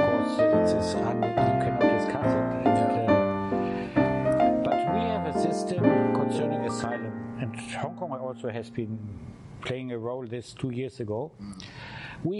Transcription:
Already playing: D4 D5
0.10 A#3 C4 D#4
0.39 D#4 D#5
0.52 F2 A3
0.94 G3 A3 D#4 F4
1.22 F4 F5
1.37 C2 F4 F5
1.79 G3 A3 D#4 F4 D5
1.83 D4
2.22 A#1 C4 C5
2.65 G#3 A#3 C4 D4 F4 F5
3.07 G2 D4 D5
3.51 G3 B3 F4
3.96 C2 D4 D5
4.25 D#4 D#5
4.40 A#3 C4 D#4 F4 F5
4.72 F4 F5
4.87 F2
5.35 G3 A3 D#4 F4
5.77 A#2 G#3
5.83 C4 D4 D5
5.90 G4
6.34 A#4
6.42 D5
6.50 G5
6.60 A#5
6.69 D6
6.80 G6
6.92 A#6

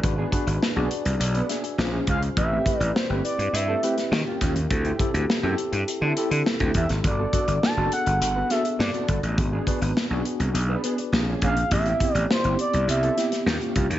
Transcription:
0.03 G#1 D4 F#4 G#4 B4, muted clean electric guitar stroke, kick, closed hi-hat
0.18 B3 D4 G#4
0.32 B3 D4 F#4 G#4 B4, kick, closed hi-hat
0.47 G#1, muted clean electric guitar stroke, closed hi-hat
0.62 muted clean electric guitar stroke, snare
0.76 B1 B3 D4 F#4 G#4 D5
0.91 muted clean electric guitar stroke, closed hi-hat
1.05 C2, muted clean electric guitar stroke, closed hi-hat
1.20 B1 D5, muted clean electric guitar stroke, closed hi-hat
1.34 B3 D4 B4, closed hi-hat
1.49 B3 D4 G#4 E5, snare, closed hi-hat
1.64 G#5, muted clean electric guitar stroke, closed hi-hat
1.78 A#1 C4 F4 G#4 C5, snare
1.85 C#4
1.93 C#4 F4 G#4
2.07 C#2 C#4 F4 G#4 F5, kick, closed hi-hat
2.22 muted clean electric guitar stroke, closed hi-hat
2.37 A1 C4 E4 G4 B4 E5, muted clean electric guitar stroke, kick, closed hi-hat
2.51 A3 C4 G4
2.65 A3 C4 E4 G4 B4, kick, closed hi-hat
2.79 A1 D5, closed hi-hat
2.95 C5, snare
3.09 G1 A3 C4 E4 G4 B4
3.24 D5, muted clean electric guitar stroke, closed hi-hat
3.38 G2, muted clean electric guitar stroke, closed hi-hat
3.53 G2 E5, muted clean electric guitar stroke, closed hi-hat
3.68 A3 C4 A4
3.83 A3 C4 E4 G4 B4, closed hi-hat
3.97 muted clean electric guitar stroke, snare, closed hi-hat
4.11 D#3 C#4 F4 G4 A#4, snare
4.26 C#4 F4 G4
4.41 D#2 C#4 F4 G4, kick, snare, closed hi-hat
4.55 D#2, muted clean electric guitar stroke, closed hi-hat
4.70 D2 C4 E4 G4 A4, muted clean electric guitar stroke, kick, closed hi-hat
4.85 C4 E4 G4, closed hi-hat
4.99 C4 E4 G4 A4, kick, closed hi-hat
5.14 D2, muted clean electric guitar stroke, closed hi-hat
5.29 muted clean electric guitar stroke, snare
5.43 F#2 C4 E4 G4 A4
5.58 muted clean electric guitar stroke, closed hi-hat
5.72 G2, muted clean electric guitar stroke, closed hi-hat
5.88 muted clean electric guitar stroke, closed hi-hat
6.01 D3 C4 E4 A4
6.16 C4 E4 G4 A4, closed hi-hat
6.31 D3, muted clean electric guitar stroke, closed hi-hat
6.46 muted clean electric guitar stroke, snare
6.60 D2 C4 E4 G4, kick, closed hi-hat
6.74 E2 C4 E4 G4 E5, kick, closed hi-hat
6.89 G#1, muted clean electric guitar stroke, snare, closed hi-hat
7.04 G1 B3 D4 F#4 A4 D5, muted clean electric guitar stroke, kick, closed hi-hat
7.18 B3 F#4 A4
7.33 B3 D4 F#4 A4, kick, closed hi-hat
7.48 G1, muted clean electric guitar stroke, closed hi-hat
7.63 A5, snare
7.76 F#1 B3 D4 F#4 G#4 A4
7.84 A4
7.92 F#5, muted clean electric guitar stroke, closed hi-hat
8.06 G1, muted clean electric guitar stroke, closed hi-hat
8.21 G1 F#5, muted clean electric guitar stroke, closed hi-hat
8.36 B3 F#4 B4
8.49 B3 D4 F#4 G#4 A4 E5, snare, closed hi-hat
8.57 A4
8.65 muted clean electric guitar stroke, closed hi-hat
8.79 G2 D5, muted clean electric guitar stroke, snare
8.94 B3 F#4 A4, closed hi-hat
9.08 G1 B3 F#4 A4, kick, closed hi-hat
9.23 A1, muted clean electric guitar stroke, closed hi-hat
9.37 G#1 B3 D4 F#4 G#4, muted clean electric guitar stroke, kick, closed hi-hat
9.53 B3 D4 G#4
9.66 B3 D4 F#4 G#4 B4, kick, closed hi-hat
9.81 G#1, muted clean electric guitar stroke, closed hi-hat
9.96 muted clean electric guitar stroke, snare
10.10 B1 B3 D4 F#4 G#4
10.25 muted clean electric guitar stroke, closed hi-hat
10.40 C2, muted clean electric guitar stroke, closed hi-hat
10.54 B1, muted clean electric guitar stroke, closed hi-hat
10.69 B3 D4 G#4 B4
10.84 B3 D4 G#4 B4, closed hi-hat
10.98 D5, muted clean electric guitar stroke, closed hi-hat
11.12 A#1 C4 C#4 F4 G4, snare
11.20 G#4
11.28 A#3 C#4 G#4
11.42 A#1 A#3 C#4 G#4 F5, kick, closed hi-hat
11.57 muted clean electric guitar stroke, closed hi-hat
11.71 A1 B3 C4 E4 G4 E5, muted clean electric guitar stroke, kick, closed hi-hat
11.86 C4 E4 G4, closed hi-hat
12.00 B3 C4 E4 G4, kick, closed hi-hat
12.15 A1 D5, closed hi-hat
12.29 C5, muted clean electric guitar stroke, snare
12.44 G1 B3 C4 E4 G4, closed hi-hat
12.58 D5, muted clean electric guitar stroke, closed hi-hat
12.73 C2, muted clean electric guitar stroke, closed hi-hat
12.88 C2 E5, muted clean electric guitar stroke, closed hi-hat
13.03 C4 E4 A4, closed hi-hat
13.17 B3 C4 E4 G4, snare, closed hi-hat
13.32 muted clean electric guitar stroke, snare, closed hi-hat
13.46 D#2 A#3 C#4 F4 F#4, muted clean electric guitar stroke, snare
13.54 G4
13.61 C#4 F4 G4, closed hi-hat
13.75 C2 C#4 F4 G4, kick, closed hi-hat
13.90 D#2, muted clean electric guitar stroke, closed hi-hat

